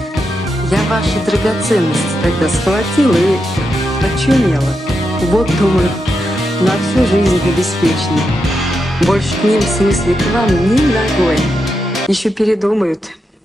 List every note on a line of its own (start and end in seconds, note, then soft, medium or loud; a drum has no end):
0.00 0.19 D#4 medium
0.15 0.44 F#2 medium
0.15 0.44 F#3 loud
0.15 0.48 G4 medium
0.15 kick loud
0.15 open hi-hat medium
0.45 0.74 C2 medium
0.45 0.69 C3 medium
0.45 0.74 F4 loud
0.45 open hi-hat soft
0.74 1.03 D#2 medium
0.74 1.04 D#3 medium
0.74 1.34 D#4 medium
0.74 snare medium
0.74 open hi-hat medium
1.04 1.19 F#2 medium
1.04 1.19 F#3 medium
1.04 kick loud
1.04 open hi-hat medium
1.33 1.62 G2 medium
1.33 1.62 G3 medium
1.33 1.65 D#4 medium
1.33 kick loud
1.33 open hi-hat medium
1.63 1.91 A#2 medium
1.63 1.92 A#3 loud
1.63 2.50 C4 medium
1.63 open hi-hat soft
1.92 2.22 G2 medium
1.92 2.22 G3 medium
1.92 snare loud
1.92 open hi-hat medium
2.22 2.51 F2 loud
2.22 2.51 F3 loud
2.22 kick loud
2.22 open hi-hat soft
2.41 snare soft
2.52 2.66 A#2 medium
2.52 2.66 A#3 loud
2.52 kick loud
2.52 open hi-hat medium
2.66 2.81 C2 medium
2.66 2.81 C3 loud
2.82 3.10 G2 medium
2.82 3.11 G3 loud
2.82 open hi-hat soft
3.12 3.53 F#2 medium
3.12 3.55 F#3 medium
3.12 snare medium
3.12 open hi-hat medium
3.44 open hi-hat medium
3.55 3.70 A#1 loud
3.55 3.70 A#2 medium
3.55 kick loud
3.70 3.99 C2 medium
3.70 3.99 C3 loud
3.70 kick medium
3.70 open hi-hat medium
3.74 4.01 G4 loud
4.00 4.14 D#2 medium
4.00 4.14 D#3 loud
4.00 4.57 G4 loud
4.00 kick loud
4.00 open hi-hat soft
4.15 4.42 C2 medium
4.15 4.39 C3 medium
4.31 snare loud
4.31 open hi-hat medium
4.45 4.72 C2 medium
4.45 4.69 C3 medium
4.61 4.89 D#4 medium
4.61 open hi-hat soft
4.88 5.17 F#2 medium
4.88 5.17 F#3 medium
4.88 5.45 D#4 medium
4.88 kick loud
4.88 open hi-hat medium
5.18 5.46 C2 medium
5.18 5.42 C3 medium
5.18 open hi-hat soft
5.47 5.76 D#2 medium
5.47 5.76 D#3 medium
5.47 5.76 F4 medium
5.47 snare medium
5.47 open hi-hat medium
5.77 5.91 F#2 medium
5.77 5.91 F#3 loud
5.77 7.51 D#4 medium
5.77 kick loud
5.77 open hi-hat soft
6.07 6.35 G2 medium
6.07 6.36 G3 loud
6.07 kick loud
6.07 open hi-hat medium
6.36 6.65 A#2 medium
6.36 6.65 A#3 loud
6.36 open hi-hat medium
6.66 6.94 G2 medium
6.66 6.95 G3 medium
6.66 snare loud
6.66 open hi-hat medium
6.96 7.24 F2 medium
6.96 7.24 F3 loud
6.96 kick loud
6.96 open hi-hat medium
7.26 7.39 A#2 medium
7.26 7.39 A#3 loud
7.26 kick loud
7.26 open hi-hat medium
7.40 7.54 C2 medium
7.40 7.54 C3 medium
7.54 7.83 G2 medium
7.54 7.83 G3 loud
7.54 open hi-hat soft
7.84 8.25 F#2 medium
7.84 8.28 F#3 medium
7.84 snare medium
7.84 open hi-hat medium
8.16 snare medium
8.27 8.41 A#1 medium
8.27 8.42 A#2 medium
8.27 floor tom medium
8.44 9.33 F1 medium
8.44 8.71 F2 medium
8.44 8.71 C3 medium
8.44 8.72 F3 medium
8.44 kick loud
8.44 crash loud
8.72 8.99 F2 medium
8.72 8.99 C3 medium
8.72 ride medium
9.02 9.28 F2 medium
9.02 9.29 C3 medium
9.02 snare loud
9.02 ride medium
9.31 9.59 F2 medium
9.31 9.59 C3 medium
9.31 9.59 F3 loud
9.31 9.58 D#4 medium
9.31 ride medium
9.59 9.82 C2 medium
9.59 9.87 F2 medium
9.59 9.87 C3 medium
9.59 10.21 F4 medium
9.59 ride medium
9.90 10.35 F1 medium
9.90 10.16 F2 medium
9.90 10.17 C3 medium
9.90 kick medium
9.90 ride medium
10.19 10.46 F2 medium
10.19 10.46 C3 medium
10.19 10.47 F3 medium
10.19 10.74 G#4 medium
10.19 snare medium
10.19 ride medium
10.47 10.60 F1 medium
10.47 10.74 F2 medium
10.47 10.74 C3 medium
10.47 kick medium
10.47 ride medium
10.77 11.68 C2 medium
10.77 11.05 C3 medium
10.77 11.05 G3 medium
10.77 11.05 C4 loud
10.77 11.08 G4 medium
10.77 kick loud
10.77 ride medium
11.06 11.34 C3 loud
11.06 11.34 G3 medium
11.06 11.34 C4 loud
11.06 11.38 D#4 medium
11.06 ride medium
11.37 11.63 C3 medium
11.37 11.63 G3 medium
11.37 11.97 F4 medium
11.37 snare loud
11.37 ride medium
11.65 11.92 C3 medium
11.65 11.92 G3 medium
11.65 ride medium
11.95 12.06 C3 medium
11.95 12.06 G3 loud
11.95 12.06 C4 loud
11.95 12.06 G4 medium
11.95 ride medium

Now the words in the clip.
Я ваши драгоценности тогда схватила и очумела. Вот, думаю, на всю жизнь обеспечена. Больше к ним, в смысле к вам, ни ногой. Еще передумают.